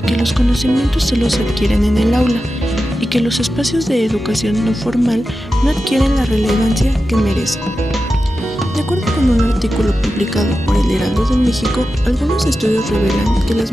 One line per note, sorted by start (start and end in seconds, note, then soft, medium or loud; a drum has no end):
0.00 0.32 D#2 loud
0.00 0.35 C#3 medium
0.00 0.33 E3 medium
0.00 0.33 A#3 medium
0.00 0.19 C#4 medium
0.00 0.33 C#4 medium
0.00 0.35 E4 medium
0.00 0.20 E4 medium
0.00 0.33 A#4 medium
0.04 0.20 A#4 medium
0.20 high timbale medium
0.20 maracas medium
0.36 0.64 G#1 loud
0.36 1.64 B2 medium
0.36 0.80 F#3 medium
0.36 1.64 G#3 medium
0.36 0.80 B3 medium
0.36 1.64 F#4 medium
0.36 0.81 G#4 loud
0.36 kick loud
0.36 closed hi-hat medium
0.36 maracas medium
0.52 maracas medium
0.67 0.84 D#4 medium
0.67 0.84 F#4 medium
0.67 0.85 B4 loud
0.84 1.27 B1 loud
0.84 1.29 F#3 medium
0.84 1.29 B3 medium
0.84 1.29 G#4 medium
0.84 kick medium
0.84 maracas medium
1.00 closed hi-hat medium
1.00 maracas medium
1.17 maracas soft
1.32 1.66 G#1 loud
1.32 1.62 F#3 medium
1.32 1.62 B3 medium
1.32 1.48 D#4 medium
1.32 1.49 F#4 loud
1.32 1.62 G#4 medium
1.32 1.49 B4 loud
1.32 cross-stick medium
1.32 snare loud
1.32 maracas soft
1.49 maracas medium
1.64 2.21 C#2 loud
1.64 2.93 C#3 medium
1.64 1.77 E3 medium
1.64 2.93 B3 medium
1.64 1.77 C#4 medium
1.64 2.93 E4 medium
1.64 1.78 B4 loud
1.64 kick medium
1.64 closed hi-hat medium
1.64 maracas medium
1.81 maracas medium
1.97 2.13 C#4 loud
1.97 2.13 E4 medium
1.97 2.14 B4 loud
1.97 maracas medium
2.13 2.58 E3 medium
2.13 2.58 C#4 medium
2.13 2.58 B4 medium
2.13 maracas medium
2.29 closed hi-hat medium
2.29 maracas medium
2.46 maracas medium
2.61 2.90 A#1 loud
2.61 2.91 E3 medium
2.61 2.91 C#4 medium
2.61 2.78 C#4 medium
2.61 2.78 E4 loud
2.61 2.91 B4 medium
2.61 2.78 B4 loud
2.78 cross-stick medium
2.78 snare loud
2.78 maracas medium
2.94 4.22 D#3 medium
2.94 4.22 A#3 medium
2.94 4.22 F#4 medium
4.23 5.51 C#3 medium
4.23 5.51 A#3 medium
4.23 5.51 E4 medium
5.52 5.80 G#1 loud
5.52 6.80 B2 medium
5.52 5.96 F#3 loud
5.52 6.80 G#3 medium
5.52 5.97 B3 medium
5.52 6.80 F#4 medium
5.52 5.97 G#4 loud
5.52 5.63 B5 loud
5.52 kick loud
5.52 closed hi-hat medium
5.52 crash loud
5.52 maracas medium
5.68 maracas medium
5.84 6.00 D#4 medium
5.84 6.01 F#4 medium
5.84 6.01 B4 medium
6.00 6.43 B1 medium
6.00 6.45 F#3 medium
6.00 6.45 B3 medium
6.00 6.45 G#4 medium
6.00 6.12 C#6 medium
6.00 kick loud
6.00 maracas medium
6.17 closed hi-hat medium
6.17 maracas medium
6.33 maracas soft
6.48 6.83 G#1 loud
6.48 6.78 F#3 medium
6.48 6.79 B3 medium
6.48 6.65 D#4 medium
6.48 6.65 F#4 loud
6.48 6.79 G#4 medium
6.48 6.65 B4 medium
6.48 6.60 D#6 medium
6.48 cross-stick medium
6.48 snare loud
6.65 maracas medium
6.81 7.37 C#2 loud
6.81 8.09 C#3 medium
6.81 6.93 E3 loud
6.81 8.09 B3 medium
6.81 6.94 C#4 medium
6.81 8.09 E4 medium
6.81 6.94 B4 loud
6.81 kick medium
6.81 closed hi-hat medium
6.81 maracas medium
6.98 maracas medium
7.13 7.29 C#4 medium
7.13 7.30 E4 medium
7.13 7.30 B4 medium
7.13 7.25 C#6 medium
7.29 7.74 E3 medium
7.29 7.74 C#4 medium
7.29 7.74 B4 medium
7.29 maracas medium
7.46 closed hi-hat medium
7.46 maracas medium
7.62 7.73 B5 medium
7.62 maracas medium
7.78 8.06 A#1 loud
7.78 8.07 E3 medium
7.78 7.94 C#4 medium
7.78 8.08 C#4 medium
7.78 7.94 E4 loud
7.78 8.08 B4 medium
7.78 7.94 B4 loud
7.78 maracas medium
7.94 8.06 B5 medium
7.94 cross-stick medium
7.94 snare loud
7.94 maracas medium
8.10 8.38 D#2 loud
8.10 9.38 D#3 medium
8.10 8.54 F#3 loud
8.10 10.66 A#3 medium
8.10 8.55 D#4 medium
8.10 9.38 F#4 medium
8.10 8.55 A#4 loud
8.10 8.22 A#5 medium
8.10 kick loud
8.10 closed hi-hat loud
8.10 maracas medium
8.26 maracas medium
8.42 8.58 D#4 medium
8.42 8.59 F#4 loud
8.42 8.59 A#4 medium
8.58 9.01 F#2 medium
8.58 9.03 F#3 medium
8.58 9.03 D#4 medium
8.58 9.03 A#4 medium
8.58 8.70 C#6 medium
8.58 maracas medium
8.75 closed hi-hat medium
8.75 high timbale medium
8.75 maracas medium
8.91 maracas medium
9.07 9.35 D#2 medium
9.07 9.36 F#3 medium
9.07 9.23 D#4 medium
9.07 9.37 D#4 medium
9.07 9.23 F#4 medium
9.07 9.37 A#4 medium
9.07 9.23 A#4 medium
9.07 9.18 D#6 medium
9.07 cross-stick medium
9.07 snare loud
9.23 kick medium
9.23 maracas medium
9.39 9.95 A#1 loud
9.39 10.67 C#3 medium
9.39 9.52 E3 medium
9.39 9.52 C#4 medium
9.39 10.67 E4 medium
9.39 9.52 A#4 loud
9.39 9.85 E6 loud
9.39 kick medium
9.39 closed hi-hat medium
9.39 maracas medium
9.55 maracas medium
9.71 9.87 C#4 medium
9.71 9.87 E4 loud
9.71 9.86 A#4 loud
9.71 snare medium
9.87 10.32 E3 medium
9.87 10.32 C#4 medium
9.87 10.32 A#4 medium
9.87 muted nylon-string guitar stroke soft
9.87 kick loud
9.87 maracas medium
10.04 cross-stick medium
10.04 snare loud
10.04 closed hi-hat medium
10.04 maracas medium
10.20 maracas medium
10.35 10.64 D#2 loud
10.35 10.65 E3 medium
10.35 10.52 C#4 medium
10.35 10.65 C#4 medium
10.35 10.52 E4 medium
10.35 10.66 A#4 medium
10.35 10.52 A#4 medium
10.35 maracas medium
10.52 high timbale medium
10.52 maracas medium
10.68 10.96 G#1 loud
10.68 11.96 B2 medium
10.68 11.12 F#3 loud
10.68 11.96 G#3 medium
10.68 11.12 B3 medium
10.68 11.96 F#4 medium
10.68 11.13 G#4 loud
10.68 10.80 B5 loud
10.68 kick loud
10.68 closed hi-hat loud
10.68 maracas medium
10.84 maracas medium
11.00 11.16 D#4 medium
11.00 11.17 F#4 medium
11.00 11.17 B4 medium
11.16 11.59 B1 medium
11.16 11.61 F#3 medium
11.16 11.61 B3 medium
11.16 11.61 G#4 medium
11.16 11.28 C#6 medium
11.16 kick medium
11.16 maracas medium
11.32 closed hi-hat medium
11.32 maracas medium
11.49 maracas soft
11.64 11.99 G#1 loud
11.64 11.94 F#3 medium
11.64 11.94 B3 medium
11.64 11.81 D#4 medium
11.64 11.81 F#4 medium
11.64 11.95 G#4 medium
11.64 11.81 B4 loud
11.64 11.76 D#6 medium
11.64 cross-stick loud
11.64 snare loud
11.81 maracas medium
11.96 12.53 C#2 loud
11.96 13.25 C#3 medium
11.96 12.09 E3 loud
11.96 13.25 B3 medium
11.96 12.10 C#4 medium
11.96 13.25 E4 medium
11.96 12.10 B4 loud
11.96 kick medium
11.96 closed hi-hat medium
11.96 maracas medium
12.13 maracas medium
12.29 12.45 E4 medium
12.29 12.46 G#4 medium
12.29 12.46 B4 loud
12.29 12.41 C#6 medium
12.45 12.90 E3 medium
12.45 12.90 C#4 medium
12.45 12.90 B4 medium
12.45 maracas medium
12.62 closed hi-hat medium
12.62 maracas medium
12.78 12.89 B5 medium
12.78 maracas medium
12.93 13.22 A#1 loud
12.93 13.23 E3 medium
12.93 13.24 C#4 medium
12.93 13.10 E4 medium
12.93 13.10 G#4 medium
12.93 13.24 B4 medium
12.93 13.10 B4 loud
12.93 maracas medium
13.10 13.22 B5 medium
13.10 cross-stick loud
13.10 snare loud
13.10 maracas medium
13.25 13.54 D#2 loud
13.25 13.61 D#3 medium
13.25 13.61 F#3 loud
13.25 13.61 A#3 medium
13.25 13.61 D#4 medium
13.25 13.61 F#4 medium
13.25 13.61 A#4 loud
13.25 13.38 A#5 medium
13.25 kick loud
13.25 closed hi-hat loud
13.25 maracas medium
13.42 maracas medium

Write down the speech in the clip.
que los conocimientos solo se adquieren en el aula y que los espacios de educación no formal no adquieren la relevancia que merecen. De acuerdo con un artículo publicado por el Heraldo de México, algunos estudios revelan que las